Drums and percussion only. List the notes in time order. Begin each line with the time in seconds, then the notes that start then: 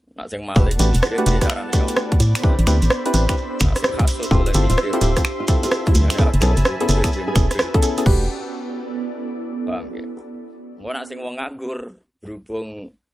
0.56 kick, shekere
0.71 closed hi-hat
0.79 closed hi-hat, shekere
0.94 closed hi-hat, shekere
1.03 cross-stick, shekere
1.18 closed hi-hat
1.26 closed hi-hat, shekere
1.41 kick, cross-stick, closed hi-hat, shekere
1.49 finger snap, shekere
1.73 kick, closed hi-hat, shekere
1.88 closed hi-hat, shekere
1.97 cross-stick, shekere
2.12 kick, closed hi-hat
2.20 closed hi-hat, shekere
2.35 finger snap, closed hi-hat, shekere
2.43 kick, shekere
2.59 closed hi-hat
2.67 finger snap, closed hi-hat, shekere
2.82 closed hi-hat, shekere
2.90 cross-stick, shekere
3.06 closed hi-hat
3.14 closed hi-hat, shekere
3.29 finger snap, kick, closed hi-hat, shekere
3.37 shekere
3.60 finger snap, kick, closed hi-hat, shekere
3.76 cross-stick, closed hi-hat, shekere
3.84 cross-stick, shekere
3.99 kick, closed hi-hat
4.08 closed hi-hat, shekere
4.23 closed hi-hat, shekere
4.31 kick, shekere
4.46 closed hi-hat
4.54 closed hi-hat, shekere
4.70 closed hi-hat, shekere
4.78 cross-stick, shekere
4.93 closed hi-hat
5.01 closed hi-hat, shekere
5.17 kick, cross-stick, closed hi-hat, shekere
5.25 finger snap, shekere
5.48 kick, closed hi-hat, shekere
5.63 closed hi-hat, shekere
5.72 cross-stick, shekere
5.87 kick, closed hi-hat
5.95 closed hi-hat, shekere
6.10 finger snap, closed hi-hat, shekere
6.18 kick, shekere
6.34 closed hi-hat
6.41 finger snap, closed hi-hat, shekere
6.57 closed hi-hat, shekere
6.65 cross-stick, shekere
6.80 closed hi-hat
6.89 closed hi-hat, shekere
7.04 finger snap, kick, closed hi-hat, shekere
7.12 shekere
7.36 finger snap, kick, closed hi-hat, shekere
7.51 cross-stick, closed hi-hat, shekere
7.59 cross-stick, shekere
7.74 kick, closed hi-hat
7.83 closed hi-hat, shekere
7.97 closed hi-hat, shekere
8.06 kick, crash